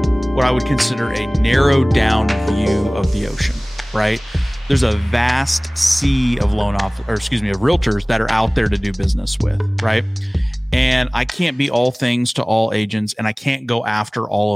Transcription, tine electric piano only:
\new Staff \with { instrumentName = "Tine electric piano" } { \time 4/4 \key ees \lydian \tempo 4 = 80 << { r2 r8 g''16 f''16 d''8 bes'8 | r1 | r1 | r1 | } \\ { <aes c' d' f' g'>2 <f c' d' f' a'>2 | r1 | r1 | r1 | } >> }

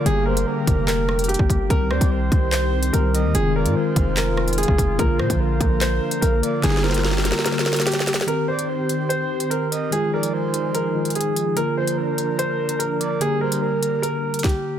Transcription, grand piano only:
\new Staff \with { instrumentName = "Grand piano" } { \time 4/4 \key c \minor \tempo 4 = 146 aes'8 bes'4. bes'4 g'4 | bes'8 c''4. c''4 bes'4 | aes'8 bes'4. bes'4 aes'4 | bes'8 c''4. c''4 bes'4 |
aes'8 bes'4. bes'4 g'4 | bes'8 c''4. c''4 bes'4 | aes'8 bes'4. bes'4 aes'4 | bes'8 c''4. c''4 bes'4 |
aes'8 bes'4. bes'4 g'4 | }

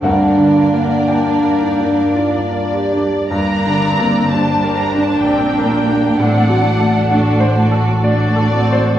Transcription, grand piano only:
\new Staff \with { instrumentName = "Grand piano" } { \time 3/4 \key g \minor \tempo 4 = 61 << { <bes' fis''>4 <bes' g''>4 r4 | r2. | r2. | } \\ { \tuplet 3/2 { g,8 d8 bes8 d'8 bes'8 d'8 d''8 bes'8 d'8 } | \tuplet 3/2 { g,8 d8 bes8 d'8 bes'8 d'8 d''8 bes'8 d'8 } | \tuplet 3/2 { a,8 fis8 a8 d'8 c''8 a'8 d''8 a'8 c''8 } | } >> }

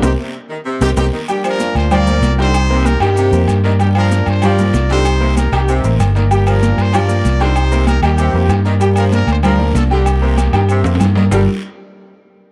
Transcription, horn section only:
\new Staff \with { instrumentName = "Horn section" } { \time 4/4 \key c \dorian \tempo 4 = 191 << { <c' ees' g'>8 r2 <c' ees' g'>8 <c' ees' g'>8 r8 | g'8 bes'4 c''8 d''4. c''8~ | c''4 bes'8 g'2 r8 | g'8 bes'4 c''8 d''4. c''8~ |
c''4 bes'8 g'4 r4. | g'8 bes'4 c''8 d''4. c''8~ | c''4 bes'8 g'2 r8 | g'8 bes'8 bes'8 c''8 bes'4 a'8 g'8~ |
g'2. r4 | r1 | } \\ { r1 | <bes d'>8 <d' f'>4. <f' bes'>4. <ees' g'>8~ | <ees' g'>4. <bes ees'>2 r8 | <bes d'>8 <d' f'>4. <f' bes'>4. <ees' g'>8~ |
<ees' g'>4. <bes ees'>2 r8 | <bes d'>8 <d' f'>4. <f' bes'>4. <ees' g'>8~ | <ees' g'>4. <bes ees'>2 r8 | <bes d'>2 <d' f'>4. <bes ees'>8~ |
<bes ees'>2. r4 | r1 | } >> }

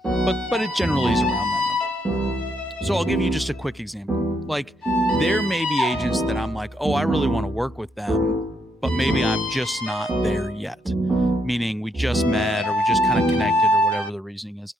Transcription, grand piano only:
\new Staff \with { instrumentName = "Grand piano" } { \clef bass \time 4/4 \key e \minor \tempo 4 = 119 <b,, b, dis fis b fis'>8 r4 <fis,, fis, dis fis b fis'>8 <b,, b, dis fis b fis'>8 r4. | <c, c e g c' g'>8 r4 <g,, g, e g c' g'>8 <c, c e g c' g'>8 r4. | <e, e g b g'>8 r4 <b,, b, e g b g'>8 <e, e g b g'>8 r4 r32 a,,32 ais,,32 b,,32 | <c, c e g c' g'>8 r4 <g,, g, e g c' g'>8 <c, c e g c' g'>8 r4. |
<a,, a, e a c' a'>8 r4 <e,, e, e a c' a'>8 <a,, a, e a c' a'>8 r4. | <b,, b, dis fis b fis'>8 r4 <fis,, fis, dis fis b fis'>8 <b,, b, dis fis b fis'>8 r4 r32 cis,32 d,32 dis,32 | <e, e g b g'>8 r4 <b,, b, e g b g'>8 <e, e g b g'>8 r4. | }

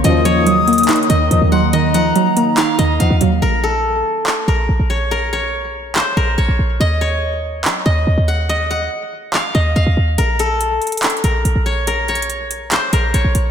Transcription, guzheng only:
\new Staff \with { instrumentName = "Guzheng" } { \time 4/4 \key bes \minor \tempo 4 = 142 ees''8 des''4. r8 ees''4 ges''8 | ees''8 ges''4. f''8 ees''8 f''4 | bes'8 a'4. r8 bes'4 des''8 | bes'8 des''4. c''8 bes'8 des''4 |
ees''8 des''4. r8 ees''4 ges''8 | ees''8 ges''4. f''8 ees''8 f''4 | bes'8 a'4. r8 bes'4 des''8 | bes'8 des''4. c''8 bes'8 des''4 | }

